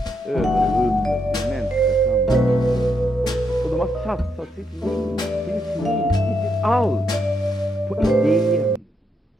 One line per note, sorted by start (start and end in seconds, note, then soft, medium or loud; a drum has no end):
0.00 0.33 E3 medium
0.00 0.35 A3 soft
0.00 0.36 D4 soft
0.00 0.39 G4 medium
0.00 0.46 E5 medium
0.05 muted upright bass stroke soft
0.05 snare soft
0.34 2.25 F#1 medium
0.34 2.27 E3 soft
0.34 2.26 A3 soft
0.34 2.28 D4 soft
0.34 brush sweep soft
0.39 2.29 F#4 soft
0.44 1.06 F#5 medium
1.05 1.68 D5 medium
1.34 brush sweep soft
1.34 snare soft
1.34 hi-hat pedal soft
1.71 2.33 C5 medium
2.28 4.15 B1 medium
2.28 4.19 A3 medium
2.28 4.20 C4 soft
2.28 4.20 D#4 soft
2.28 brush sweep soft
2.28 snare soft
2.32 4.21 F#4 medium
2.32 3.87 B4 medium
3.24 3.69 A4 soft
3.24 brush sweep soft
3.24 snare soft
3.24 hi-hat pedal soft
3.49 3.89 B4 soft
3.73 4.02 C5 soft
3.95 4.28 D#5 soft
4.19 6.06 E2 medium
4.19 brush sweep soft
4.82 7.96 A3 soft
4.82 5.77 D4 soft
4.82 8.02 G4 soft
4.86 8.04 B4 soft
5.18 5.84 D5 medium
5.18 brush sweep soft
5.18 snare soft
5.18 hi-hat pedal medium
5.79 8.03 E3 soft
5.79 7.99 D4 soft
5.79 8.04 A4 soft
5.85 6.12 F5 medium
6.10 7.98 G2 medium
6.10 brush sweep soft
6.10 snare soft
6.15 7.11 E5 medium
7.08 brush sweep soft
7.08 snare soft
7.08 hi-hat pedal soft
7.13 8.04 D5 medium
7.97 8.76 A3 medium
7.97 8.76 D4 soft
8.02 8.76 A2 medium
8.02 8.76 G4 soft
8.02 8.07 B4 medium
8.02 brush sweep soft
8.02 snare soft
8.07 8.76 C5 medium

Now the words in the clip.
övervunnet i de mänskliga samlevnadsformerna. Och de har satsat sitt liv, sin fritid, sitt allt på idén